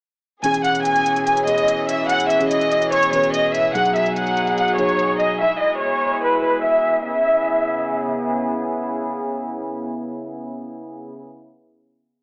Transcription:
0.43 1.07 B2 medium
0.43 7.02 B2 medium
0.43 3.72 E3 medium
0.43 1.08 E3 medium
0.43 3.72 C#4 medium
0.43 1.08 C#4 medium
0.43 7.02 G#4 medium
0.43 1.09 G#4 loud
0.43 0.60 G#5 loud
0.43 closed hi-hat medium
0.54 closed hi-hat medium
0.65 0.81 F#5 medium
0.65 closed hi-hat medium
0.75 closed hi-hat medium
0.85 1.24 G#5 medium
0.85 closed hi-hat medium
0.96 closed hi-hat soft
1.06 closed hi-hat medium
1.16 closed hi-hat soft
1.26 1.43 G#5 medium
1.26 closed hi-hat medium
1.37 closed hi-hat medium
1.45 2.10 B2 medium
1.45 2.11 E3 medium
1.45 2.11 C#4 medium
1.45 2.12 G#4 medium
1.45 1.86 D#5 medium
1.45 closed hi-hat medium
1.58 closed hi-hat medium
1.68 closed hi-hat medium
1.89 2.05 E5 medium
1.89 closed hi-hat medium
2.09 2.26 F#5 loud
2.09 closed hi-hat medium
2.20 closed hi-hat medium
2.30 2.46 E5 medium
2.30 closed hi-hat medium
2.39 2.95 B2 medium
2.39 2.96 E3 medium
2.39 2.96 C#4 medium
2.39 2.97 G#4 medium
2.39 closed hi-hat medium
2.50 2.90 D#5 medium
2.50 closed hi-hat medium
2.61 closed hi-hat soft
2.72 closed hi-hat medium
2.82 closed hi-hat soft
2.92 3.09 C#5 medium
2.92 closed hi-hat medium
3.03 closed hi-hat medium
3.12 3.60 B2 medium
3.12 3.61 E3 medium
3.12 3.61 C#4 medium
3.12 3.62 B4 medium
3.12 3.29 C#5 medium
3.12 closed hi-hat medium
3.23 closed hi-hat medium
3.33 3.50 D#5 medium
3.33 closed hi-hat medium
3.54 3.70 E5 medium
3.54 closed hi-hat medium
3.73 4.38 B2 loud
3.73 4.38 F#3 medium
3.73 5.39 F#3 medium
3.73 5.39 D#4 medium
3.73 4.39 D#4 medium
3.73 4.39 G#4 loud
3.73 3.91 F#5 loud
3.73 closed hi-hat medium
3.85 closed hi-hat medium
3.96 4.12 E5 medium
3.96 closed hi-hat medium
4.06 closed hi-hat medium
4.16 4.55 F#5 medium
4.16 closed hi-hat medium
4.27 closed hi-hat soft
4.37 closed hi-hat medium
4.47 closed hi-hat soft
4.58 4.74 F#5 medium
4.58 closed hi-hat medium
4.68 closed hi-hat medium
4.77 5.40 B2 medium
4.77 5.40 F#3 medium
4.77 5.41 D#4 medium
4.77 5.41 G#4 medium
4.77 5.17 C#5 medium
4.77 closed hi-hat medium
4.89 closed hi-hat medium
4.99 closed hi-hat medium
5.19 5.36 D#5 medium
5.19 closed hi-hat medium
5.40 7.04 G#3 medium
5.40 7.04 E4 medium
5.40 5.57 E5 medium
5.61 5.77 D#5 medium
5.82 6.21 C#5 medium
6.24 6.40 B4 medium
6.44 6.60 B4 medium
6.65 7.04 E5 medium
7.06 11.13 C#3 medium
7.06 11.13 B3 medium
7.06 11.13 E4 medium
7.06 11.13 G#4 medium
7.06 8.26 E5 medium

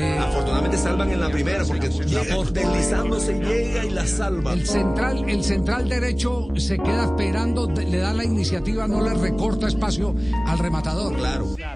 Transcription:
0.00 0.12 F2 medium
0.00 0.45 C#4 medium
0.00 0.46 D#4 medium
0.00 0.48 F4 medium
0.00 0.44 F#4 medium
0.00 0.35 G#4 medium
0.00 0.17 A#4 medium
0.00 0.15 C5 medium
0.00 0.34 F5 medium
0.00 0.15 G#5 medium
0.17 0.48 A#1 medium
0.17 0.33 A#4 medium
0.17 0.33 F#5 medium
0.34 0.67 G#4 medium
0.34 0.67 F5 medium
0.48 2.55 G3 medium
0.48 2.57 C4 medium
0.52 1.24 C2 loud
0.52 2.57 D4 medium
0.52 2.59 D#4 medium
0.56 0.60 A4 medium
0.63 2.63 A#4 medium
1.22 1.53 D2 loud
1.58 2.23 D#2 loud
2.28 2.58 F1 medium
2.58 4.66 G3 medium
2.58 4.67 A#3 medium
2.62 4.05 G1 medium
2.62 4.68 D4 medium
2.62 4.69 F4 medium
2.66 4.70 A4 medium
4.03 4.34 A#1 loud
4.38 4.69 A1 medium
4.68 6.76 G#3 medium
4.68 6.77 C4 medium
4.73 5.38 A#1 medium
4.73 6.78 C#4 medium
4.73 6.79 F4 medium
4.77 6.81 A#4 medium
5.44 5.74 C2 loud
5.79 6.44 C#2 loud
6.49 6.79 C#2 medium
6.79 8.88 C#4 medium
6.79 8.87 F#4 medium
6.84 8.19 D#2 loud
6.84 8.89 D#4 medium
6.84 8.90 F4 medium
6.88 8.91 A#4 medium
8.24 8.55 F2 loud
8.59 8.90 F1 medium
8.89 10.97 G3 medium
8.89 10.98 A#3 medium
8.94 9.59 G1 loud
8.94 11.00 D4 medium
8.94 11.01 F4 medium
8.98 11.02 A3 medium
9.65 9.95 A1 loud
10.00 10.65 A#1 loud
10.33 10.99 A#5 medium
10.70 11.00 A#1 medium
10.99 11.55 G3 medium
10.99 11.55 C4 medium
11.03 11.55 C2 medium
11.03 11.55 D4 medium
11.03 11.55 D#4 medium
11.08 11.12 A4 medium
11.15 11.55 A#4 medium

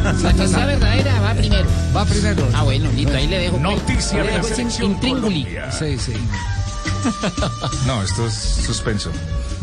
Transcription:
0.00 0.78 F#1 medium
0.00 0.81 F#2 medium
0.12 high conga medium
0.29 kick loud
0.29 open hi-hat medium
0.81 1.47 G1 medium
0.81 1.50 G2 loud
0.81 kick loud
0.99 snare loud
0.99 open hi-hat medium
1.16 high conga medium
1.34 low conga medium
1.51 2.34 E1 loud
1.51 2.38 E2 medium
1.51 kick loud
1.68 open hi-hat medium
2.38 3.04 A1 loud
2.38 3.07 A2 loud
2.38 snare loud
2.38 open hi-hat medium
2.57 high conga medium
2.73 low conga medium
2.90 high conga medium
3.05 3.91 D1 medium
3.05 3.94 D2 loud
3.05 8.60 F#3 medium
3.05 8.60 A3 medium
3.05 8.60 D4 medium
3.05 8.59 F#4 medium
3.05 8.60 A4 loud
3.05 kick loud
3.05 open hi-hat medium
3.77 snare loud
3.77 open hi-hat medium
3.94 4.78 G1 medium
3.94 4.81 G2 loud
3.94 kick loud
3.94 high conga medium
4.13 low conga medium
4.47 open hi-hat medium
4.82 5.47 D1 loud
4.82 5.50 D2 loud
4.82 kick loud
5.17 snare loud
5.17 open hi-hat medium
5.34 high conga medium
5.51 6.35 F#1 loud
5.51 6.37 F#2 loud
5.51 kick loud
5.51 low conga medium
5.69 high conga medium
5.86 kick loud
5.86 open hi-hat medium
6.38 7.04 G1 loud
6.38 7.07 G2 medium
6.38 kick medium
6.38 high conga medium
6.56 snare loud
6.56 open hi-hat medium
6.74 high conga medium
6.90 low conga medium
7.08 7.24 E1 medium
7.08 7.24 E2 loud
7.08 kick loud
7.25 7.42 F#1 medium
7.25 7.42 F#2 loud
7.25 kick loud
7.25 open hi-hat medium
7.25 high conga medium
7.43 7.92 D1 medium
7.43 7.94 D2 loud
7.60 low conga medium
7.94 8.11 E1 loud
7.94 8.11 E2 loud
7.94 kick medium
8.12 8.29 G1 medium
8.12 8.29 G2 medium
8.12 high conga medium
8.29 8.63 D1 loud
8.29 8.63 D2 loud
8.29 mid tom medium
8.29 low conga medium
8.47 kick medium
8.47 high conga medium

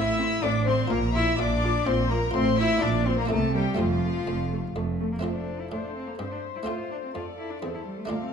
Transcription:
0.00 0.37 A1 medium
0.00 0.34 A2 medium
0.00 0.37 A2 medium
0.00 0.85 C4 medium
0.00 0.45 E4 loud
0.00 0.86 A4 medium
0.00 0.41 E5 medium
0.00 0.42 E6 loud
0.19 0.27 C4 medium
0.43 0.85 A1 medium
0.43 0.85 A2 medium
0.43 0.82 A2 medium
0.43 0.51 C4 medium
0.43 0.69 D4 medium
0.43 0.51 D5 medium
0.43 0.66 D6 loud
0.66 0.75 C4 medium
0.66 0.90 C4 medium
0.66 0.90 C5 medium
0.66 0.90 C6 loud
0.87 1.33 A#1 loud
0.87 1.29 A#2 medium
0.87 1.33 A#2 medium
0.87 0.98 A#3 loud
0.87 2.28 F4 medium
0.87 0.99 F4 medium
0.87 1.14 A#4 medium
0.87 1.14 A#5 loud
1.13 1.38 E4 loud
1.13 1.23 F4 medium
1.13 1.37 E5 loud
1.13 1.38 E6 loud
1.37 1.80 A#1 medium
1.37 1.80 A#2 medium
1.37 1.77 A#2 medium
1.37 1.88 D4 medium
1.37 1.47 F4 medium
1.37 1.85 D5 medium
1.37 1.86 D6 loud
1.63 1.71 F4 medium
1.86 2.28 A#1 medium
1.86 2.28 A#2 medium
1.86 2.25 A#2 medium
1.86 2.10 C4 medium
1.86 1.95 F4 medium
1.86 2.10 C5 medium
1.86 2.10 C6 loud
2.10 2.19 A#3 medium
2.10 2.18 F4 medium
2.10 2.34 A#4 loud
2.10 2.34 A#5 loud
2.31 2.76 A1 medium
2.31 2.76 A2 medium
2.31 2.73 A2 medium
2.31 2.58 C4 loud
2.31 2.79 F4 medium
2.31 2.42 F4 medium
2.31 2.58 C5 loud
2.31 2.57 C6 loud
2.58 2.83 E4 loud
2.58 2.67 F4 medium
2.58 2.82 E5 loud
2.58 2.82 E6 loud
2.78 3.24 A#2 medium
2.78 3.24 A#3 medium
2.78 3.27 D4 medium
2.78 3.28 F4 medium
2.78 3.05 D5 medium
2.82 3.25 A#1 medium
2.82 3.21 A#2 medium
2.82 3.08 D4 medium
2.82 2.90 F4 medium
2.82 3.06 D6 loud
3.06 3.18 C4 medium
3.06 3.15 F4 medium
3.06 3.18 C5 medium
3.06 3.18 C6 medium
3.17 3.30 A#3 medium
3.17 3.30 A#4 medium
3.17 3.30 A#5 medium
3.26 3.75 A#3 medium
3.26 3.75 C4 medium
3.26 3.76 E4 medium
3.30 3.73 C2 medium
3.30 3.70 C3 medium
3.30 3.73 C3 medium
3.30 3.54 A3 medium
3.30 3.39 A#3 medium
3.30 3.54 A4 medium
3.30 3.54 A5 loud
3.54 3.80 G3 medium
3.54 3.63 A#3 medium
3.54 3.78 G4 medium
3.54 3.78 G5 medium
3.75 4.21 F1 medium
3.75 4.21 F2 medium
3.75 5.18 A3 medium
3.75 5.19 C4 medium
3.75 5.19 F4 medium
3.79 4.18 F2 medium
3.79 4.76 F3 medium
3.79 3.87 A3 medium
3.79 4.76 F4 medium
3.79 4.76 F5 loud
4.04 4.12 A3 medium
4.27 4.70 F1 medium
4.27 4.70 F2 medium
4.27 4.67 F2 medium
4.27 4.36 A3 medium
4.53 4.61 A3 medium
4.75 5.18 F1 medium
4.75 5.18 F2 medium
4.75 5.15 F2 medium
4.75 4.84 A3 medium
5.00 5.11 A3 medium
5.00 5.08 A3 medium
5.12 5.17 A#3 medium
5.19 5.68 F2 soft
5.19 6.14 A3 soft
5.19 6.15 C4 soft
5.19 6.63 F4 soft
5.24 5.68 F2 soft
5.24 5.35 C4 medium
5.24 5.69 A4 soft
5.24 5.69 C5 soft
5.24 6.16 F5 soft
5.35 5.62 D4 soft
5.60 5.71 E4 soft
5.71 6.16 A2 soft
5.71 5.95 D4 medium
5.71 6.19 A4 soft
5.71 6.19 C5 soft
5.95 6.09 C4 medium
6.08 6.19 A#3 soft
6.19 6.64 G2 soft
6.19 6.63 G2 soft
6.19 6.24 C4 medium
6.19 6.65 C5 soft
6.19 7.14 C5 soft
6.19 6.66 E5 soft
6.31 6.39 D4 medium
6.56 6.60 E4 soft
6.63 7.11 A2 soft
6.63 8.04 A3 soft
6.63 8.05 C4 soft
6.63 8.06 F4 soft
6.63 6.91 F4 medium
6.63 7.13 C5 soft
6.67 7.11 A2 soft
6.67 7.13 F5 soft
6.91 6.96 D4 medium
7.03 7.14 C4 soft
7.14 7.59 F2 soft
7.14 7.22 F4 medium
7.14 7.62 A4 soft
7.14 7.63 D5 soft
7.14 8.08 F5 soft
7.38 7.52 E4 medium
7.50 7.62 D4 medium
7.62 8.07 E2 soft
7.62 8.06 E2 soft
7.62 7.67 C4 medium
7.62 8.09 A4 soft
7.62 8.11 C5 soft
7.74 7.79 E4 medium
7.85 8.00 G3 medium
7.98 8.11 A3 soft
8.05 8.33 A3 soft
8.05 8.21 A#3 medium
8.05 8.33 D4 soft
8.05 8.33 F4 soft
8.10 8.33 D2 medium
8.10 8.33 D2 soft
8.10 8.33 A4 soft
8.10 8.33 F5 soft
8.22 8.30 C4 medium

